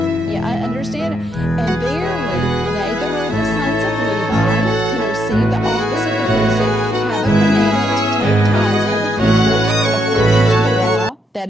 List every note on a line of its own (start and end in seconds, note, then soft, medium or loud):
0.00 0.28 F#2 medium
0.00 1.26 E3 medium
0.00 1.49 B3 medium
0.00 1.18 E4 medium
0.00 2.16 E4 medium
0.00 1.66 G#4 soft
0.00 1.17 E5 medium
0.28 0.58 E1 medium
0.28 0.64 G#2 medium
0.63 1.00 A2 medium
0.63 0.72 B3 medium
0.63 0.71 G#4 soft
0.63 0.76 B4 medium
0.63 0.76 E5 medium
0.63 0.72 E5 soft
0.63 0.70 G#5 medium
0.98 1.33 G#2 medium
0.98 1.08 B3 medium
0.98 1.08 G#4 soft
0.98 1.11 B4 soft
0.98 1.11 E5 soft
0.98 1.08 E5 soft
0.98 1.06 G#5 medium
1.32 1.62 E1 medium
1.32 1.61 E2 medium
1.32 3.28 E3 medium
1.32 2.31 E3 medium
1.32 3.28 B3 medium
1.32 3.33 G#4 medium
1.32 1.97 B4 medium
1.32 1.98 G#6 medium
1.50 2.48 B3 medium
1.67 1.75 G#3 medium
1.67 1.76 B3 medium
1.67 1.75 F#4 medium
1.67 2.00 G#4 medium
1.67 1.99 B4 medium
1.67 1.74 F#5 loud
1.84 2.01 G#4 medium
1.84 2.82 E5 medium
1.84 1.92 G#5 medium
2.00 2.09 G#3 medium
2.00 2.09 B3 medium
2.00 2.35 E4 medium
2.00 2.65 G#4 medium
2.00 2.64 B4 medium
2.00 2.33 C#5 medium
2.00 2.33 E5 medium
2.00 2.65 G#6 medium
2.17 3.17 E4 medium
2.33 2.60 E1 medium
2.33 2.61 E2 medium
2.33 3.33 E3 medium
2.33 2.67 F#4 medium
2.33 2.64 B4 medium
2.33 2.66 F#5 loud
2.49 3.34 B3 medium
2.66 2.74 G#3 medium
2.66 2.74 B3 medium
2.66 2.83 G#4 medium
2.66 2.99 G#4 medium
2.66 3.31 B4 medium
2.66 2.83 G#5 medium
2.66 3.35 G#6 medium
2.83 3.02 E4 medium
2.83 3.00 E5 loud
2.83 5.31 E5 medium
3.00 3.08 G#3 medium
3.00 3.08 B3 medium
3.00 3.34 F#4 medium
3.00 3.34 G#4 medium
3.00 3.33 F#5 loud
3.18 3.65 E4 medium
3.31 3.60 A1 medium
3.31 3.59 A2 medium
3.31 4.31 A2 medium
3.31 5.27 E3 medium
3.31 5.27 C#4 medium
3.31 3.84 E4 medium
3.31 5.30 A4 medium
3.31 4.61 C#5 medium
3.31 4.29 C#5 medium
3.31 3.82 E5 loud
3.31 4.31 A6 medium
3.50 4.47 E3 medium
3.66 3.74 C#4 medium
3.66 3.98 E4 medium
3.83 4.30 D#4 medium
3.83 4.81 C#5 medium
3.83 4.31 D#5 medium
3.99 4.08 C#4 medium
3.99 4.64 E4 medium
4.16 5.14 C#4 medium
4.30 4.58 A1 medium
4.30 4.58 A2 medium
4.30 5.29 A2 medium
4.30 4.48 C#4 medium
4.30 4.96 C#5 medium
4.30 4.47 C#5 loud
4.30 4.97 A6 medium
4.47 5.32 E3 medium
4.47 4.66 E4 medium
4.47 4.64 E5 loud
4.65 4.73 C#4 medium
4.65 4.98 E4 medium
4.65 5.01 F#4 loud
4.65 5.31 A4 medium
4.65 4.98 F#5 loud
4.82 5.32 C#5 medium
4.98 5.07 C#4 medium
4.98 5.32 E4 medium
4.98 5.31 E4 medium
4.98 5.29 C#5 medium
4.98 5.31 E5 medium
4.98 5.33 A6 medium
5.16 5.32 C#4 medium
5.30 5.57 A1 medium
5.30 5.57 A2 medium
5.30 6.27 A2 medium
5.30 7.21 D#3 medium
5.30 7.21 B3 medium
5.30 7.21 F#4 medium
5.30 5.63 F#4 medium
5.30 5.62 B4 medium
5.30 5.63 F#6 medium
5.46 6.42 A3 medium
5.61 5.70 B3 medium
5.61 5.69 D#4 medium
5.61 5.95 D#4 medium
5.61 5.80 F#4 medium
5.61 5.96 A4 medium
5.61 6.27 B4 medium
5.61 5.79 F#5 loud
5.61 6.27 F#6 medium
5.79 5.96 G#4 loud
5.79 6.75 B4 medium
5.79 5.97 G#5 loud
5.95 6.04 B3 medium
5.95 6.04 D#4 medium
5.95 6.58 D#4 medium
5.95 6.28 E4 loud
5.95 6.58 C#5 loud
5.95 6.28 E5 loud
6.13 7.09 B3 medium
6.27 6.54 A1 loud
6.27 6.54 A2 loud
6.27 7.26 A2 medium
6.27 6.58 F#4 medium
6.27 6.92 B4 medium
6.27 6.59 F#5 loud
6.27 6.92 F#6 medium
6.43 7.26 A3 medium
6.58 6.66 B3 medium
6.58 6.67 D#4 medium
6.58 6.92 D#4 medium
6.58 6.92 G#4 loud
6.58 6.94 B4 medium
6.58 6.93 G#5 loud
6.76 7.73 B4 medium
6.92 7.00 B3 medium
6.92 7.00 D#4 medium
6.92 7.26 D#4 medium
6.92 7.11 F#4 loud
6.92 7.25 A4 medium
6.92 7.25 B4 medium
6.92 7.00 F#5 loud
6.92 7.26 F#6 medium
7.09 8.06 B3 medium
7.09 7.25 D#4 loud
7.09 7.25 D#5 loud
7.23 7.51 G#1 loud
7.23 7.51 G#2 loud
7.23 8.21 G#2 medium
7.23 9.15 E3 medium
7.23 9.15 B3 medium
7.23 7.71 E4 loud
7.23 8.89 G#4 loud
7.23 7.89 B4 medium
7.23 7.95 B4 medium
7.23 7.73 E5 loud
7.23 7.95 G#6 medium
7.40 8.37 G#3 medium
7.56 7.64 B3 medium
7.56 7.64 E4 medium
7.56 7.90 E4 medium
7.72 8.23 C#4 loud
7.72 8.70 B4 medium
7.72 8.22 C#5 loud
7.89 7.97 B3 medium
7.89 7.97 E4 medium
7.89 8.53 E4 medium
7.89 8.22 E5 loud
8.07 9.02 B3 medium
8.21 8.49 G#1 loud
8.21 8.48 G#2 loud
8.21 9.21 G#2 medium
8.21 8.55 B3 medium
8.21 8.84 B4 medium
8.21 8.54 B4 loud
8.21 9.19 D#5 loud
8.21 8.84 G#6 medium
8.38 9.21 G#3 medium
8.53 8.61 B3 medium
8.53 8.61 E4 medium
8.53 8.86 E4 medium
8.53 8.88 F#4 loud
8.53 8.88 F#5 loud
8.71 9.21 B4 medium
8.86 8.95 B3 medium
8.86 8.95 E4 medium
8.86 9.20 E4 medium
8.86 9.21 G#4 medium
8.86 9.21 B4 medium
8.86 9.20 G#5 loud
8.86 9.19 G#6 medium
9.04 9.21 B3 medium
9.19 9.46 A1 loud
9.19 9.46 A2 loud
9.19 10.15 A2 medium
9.19 11.09 A3 medium
9.19 11.09 C#4 medium
9.19 11.09 F#4 loud
9.19 9.70 F#4 loud
9.19 9.51 C#5 loud
9.19 9.84 C#5 medium
9.19 9.68 F#5 loud
9.19 9.84 F#6 medium
9.35 10.32 F#3 medium
9.51 9.59 A3 medium
9.51 9.59 C#4 medium
9.51 9.84 C#4 medium
9.51 9.85 B4 medium
9.68 10.66 A4 medium
9.68 9.84 D#5 loud
9.68 9.86 D#6 loud
9.83 9.93 A3 medium
9.83 9.93 C#4 medium
9.83 10.49 C#4 medium
9.83 10.49 A4 loud
9.83 10.16 C#5 medium
9.83 10.48 C#5 medium
9.83 10.17 C#6 loud
9.83 10.48 F#6 medium
10.01 10.98 A3 medium
10.17 10.43 A1 loud
10.17 11.09 A2 loud
10.17 10.43 A2 medium
10.17 10.49 B4 loud
10.17 10.49 B5 loud
10.33 11.09 F#3 medium
10.48 10.58 A3 medium
10.48 10.57 C#4 medium
10.48 10.82 C#4 medium
10.48 10.67 A4 loud
10.48 10.82 C#5 medium
10.48 10.83 C#5 medium
10.48 10.66 A5 loud
10.48 10.83 F#6 medium
10.65 11.09 A4 medium
10.65 10.84 B4 loud
10.65 10.83 B5 loud
10.82 10.90 A3 medium
10.82 10.90 C#4 medium
10.82 11.09 C#4 medium
10.82 11.09 A4 medium
10.82 10.97 C#5 loud
10.82 11.09 C#5 medium
10.82 10.99 C#6 loud
10.82 11.09 F#6 medium
10.98 11.09 A3 medium
10.98 11.09 A4 loud
10.98 11.09 A5 loud